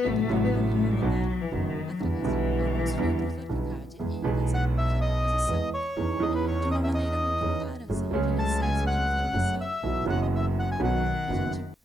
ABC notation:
X:1
M:4/4
L:1/16
Q:1/4=123
K:Em
V:1 name="Bandoneon"
z16 | z16 | [K:E] z4 f2 e2 d6 c2- | c2 d B c2 d e d6 z2 |
z4 a2 g2 f6 e2- | e2 f d e2 f g f6 z2 |]
V:2 name="Cello" clef=bass
A,3 B, A,3 G, F,3 E, ^D,3 F, | E,12- E,2 z2 | [K:E] z16 | z16 |
z16 | z8 D,6 z2 |]
V:3 name="Grand piano" clef=bass
[A,,,A,,C,F,A,F]2 [A,,,A,,C,F,A,F]6 [B,,,B,,^D,F,B,F]2 z2 [F,,,F,,D,F,B,F]2 z2 | [E,,D,E,G,B,E]2 [B,,,B,,D,G,B,E]6 [E,,D,E,G,B,E]2 z2 [B,,,B,,D,G,B,E]2 z2 | [K:E] [E,,E,G,B,G]2 [B,,,B,,E,G,B,G]8- [B,,,B,,E,G,B,G]2 [E,,E,G,B,G]2 z2 | [E,,E,CDG]2 [E,,E,CDG]8- [E,,E,CDG]2 [E,,E,CDG]2 z2 |
[F,,F,A,CG]2 [C,,C,F,A,CG]8- [C,,C,F,A,CG]2 [F,,F,A,CG]2 z2 | [B,,,B,,E,F,B,F]2 [F,,,F,,E,F,B,F]6 [B,,,B,,D,F,B,F]2 z2 [F,,,F,,D,F,B,F]2 z2 |]
V:4 name="Double bass" clef=bass
A,,,2 A,,,6 B,,,2 z2 F,,,2 z2 | E,,2 B,,,6 E,,2 z2 B,,,2 z2 | [K:E] E,,2 B,,,8- B,,,2 E,,2 z2 | E,,2 E,,8- E,,2 E,,2 z2 |
F,,,2 C,,8- C,,2 F,,,2 z2 | B,,,2 F,,,6 B,,,2 z2 F,,,2 z2 |]